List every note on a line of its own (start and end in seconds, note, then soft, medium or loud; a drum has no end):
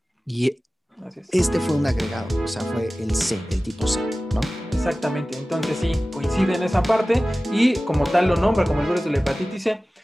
1.37 3.77 F#2 medium
1.37 3.77 A3 medium
1.37 1.67 A3 medium
1.37 1.67 B3 medium
1.37 3.77 E4 medium
1.37 1.68 E4 medium
1.37 1.68 G#4 medium
1.37 3.78 G#4 medium
1.37 3.78 B4 medium
1.37 kick loud
1.37 closed hi-hat medium
1.69 closed hi-hat medium
1.88 kick medium
1.88 closed hi-hat soft
2.00 snare loud
2.00 closed hi-hat medium
2.30 2.46 A3 medium
2.30 2.46 B3 medium
2.30 2.46 E4 medium
2.30 2.47 G#4 medium
2.30 kick medium
2.30 closed hi-hat medium
2.49 closed hi-hat soft
2.60 2.76 A3 medium
2.60 2.77 B3 medium
2.60 2.77 E4 medium
2.60 2.77 G#4 medium
2.60 closed hi-hat medium
2.90 closed hi-hat medium
3.09 3.19 A3 medium
3.09 3.19 B3 medium
3.09 3.19 E4 medium
3.09 3.20 G#4 medium
3.09 kick medium
3.09 closed hi-hat medium
3.21 snare loud
3.21 closed hi-hat medium
3.51 kick medium
3.51 closed hi-hat medium
3.70 closed hi-hat soft
3.80 5.59 A3 medium
3.80 4.10 B3 medium
3.80 4.10 D#4 medium
3.80 5.60 D#4 medium
3.80 5.60 F#4 medium
3.80 4.10 A4 loud
3.80 5.60 B4 medium
3.80 kick medium
3.80 closed hi-hat medium
4.12 closed hi-hat medium
4.31 kick medium
4.31 closed hi-hat medium
4.42 snare loud
4.42 closed hi-hat medium
4.72 4.88 B3 medium
4.72 4.89 D#4 medium
4.72 4.89 A4 medium
4.72 kick medium
4.72 closed hi-hat medium
4.91 closed hi-hat soft
5.02 5.19 B3 medium
5.02 5.19 D#4 medium
5.02 5.19 A4 medium
5.02 closed hi-hat medium
5.33 closed hi-hat medium
5.51 5.61 B3 medium
5.51 5.62 D#4 medium
5.51 5.62 A4 medium
5.51 closed hi-hat soft
5.63 6.21 A3 medium
5.63 6.24 D#4 soft
5.63 6.24 F#4 soft
5.63 6.24 B4 medium
5.63 snare loud
5.63 closed hi-hat medium
5.82 kick medium
5.93 kick medium
5.93 closed hi-hat medium
6.13 closed hi-hat soft
6.23 6.39 F#1 medium
6.23 8.31 A3 medium
6.23 6.52 A3 medium
6.23 6.52 B3 medium
6.23 7.72 E4 medium
6.23 6.52 E4 medium
6.23 6.52 G#4 loud
6.23 7.72 G#4 medium
6.23 7.73 B4 medium
6.23 kick loud
6.23 closed hi-hat medium
6.54 closed hi-hat medium
6.73 6.82 A1 medium
6.73 kick loud
6.73 closed hi-hat soft
6.84 snare loud
6.84 closed hi-hat medium
7.14 7.38 F#1 medium
7.14 7.31 A3 medium
7.14 7.31 B3 medium
7.14 7.31 E4 medium
7.14 7.31 G#4 medium
7.14 kick medium
7.14 closed hi-hat medium
7.34 closed hi-hat medium
7.45 7.61 A3 medium
7.45 7.61 B3 medium
7.45 7.61 E4 medium
7.45 7.62 G#4 medium
7.45 closed hi-hat medium
7.75 7.94 C#4 medium
7.75 7.94 A4 medium
7.75 muted fingered electric bass stroke soft
7.75 closed hi-hat medium
7.94 8.03 E1 medium
7.94 8.04 A3 medium
7.94 8.04 B3 medium
7.94 8.05 D#4 medium
7.94 8.04 E4 medium
7.94 8.04 G#4 medium
7.94 8.05 B4 medium
7.94 kick medium
7.94 closed hi-hat medium
8.05 8.24 E4 medium
8.05 8.24 C#5 medium
8.05 snare loud
8.05 closed hi-hat medium
8.25 8.34 F#1 medium
8.25 8.54 G#4 medium
8.25 8.54 E5 medium
8.35 8.51 E1 medium
8.35 9.57 G#3 medium
8.35 9.57 D#4 medium
8.35 9.57 E4 medium
8.35 9.57 B4 medium
8.35 kick medium
8.35 closed hi-hat medium
8.55 8.64 D#1 medium
8.55 closed hi-hat soft
8.66 8.81 E1 loud
8.66 8.95 D#4 medium
8.66 8.95 E4 medium
8.66 8.95 G#4 loud
8.66 kick loud
8.66 closed hi-hat medium
8.97 closed hi-hat medium
9.15 9.24 F#1 medium
9.15 kick medium
9.15 closed hi-hat soft
9.26 snare loud
9.26 closed hi-hat medium